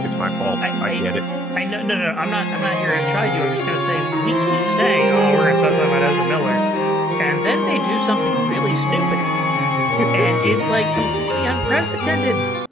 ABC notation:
X:1
M:3/4
L:1/16
Q:1/4=85
K:Fm
V:1 name="Violin"
f8- f2 z2 | a4 g4 f2 a b | c'4 g4 a4 | b4 d'2 c'6 |
d'12 | [K:Fdor] b4 f'4 d'4 |]
V:2 name="Violin"
C8- C2 z2 | c2 d e f4 d4 | c8 B2 A B | e2 c2 B4 A2 B c |
A8 B4 | [K:Fdor] e2 d2 c2 B A G3 F |]
V:3 name="Viola"
A,2 B, C A, B, C D C2 B, A, | A,2 c2 B2 A G F3 E | =E F2 G B A G2 F4 | E2 G2 F2 E D C3 B, |
F E D C4- C D2 E F | [K:Fdor] E2 F G A4 =B,4 |]
V:4 name="Cello" clef=bass
F,8- F,2 z2 | F,2 E,2 D,2 C,2 D,2 E,2 | =E,2 A,2 G,2 E,2 F,4 | G,2 E,2 F,2 G,2 A,2 E,2 |
D,2 F,2 E,2 D, C, B,,3 A,, | [K:Fdor] E,2 E,,2 F,,2 A,,2 G,,2 =B,,2 |]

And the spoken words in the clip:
It's my fault. I- I, I- get it. I know. No, no, no. I'm not. I'm not here to chide you. I'm just going to say we keep saying, "Oh, we're going to stop talking about Ezra Miller," and then they do something really stupid, and it's like completely unprecedented.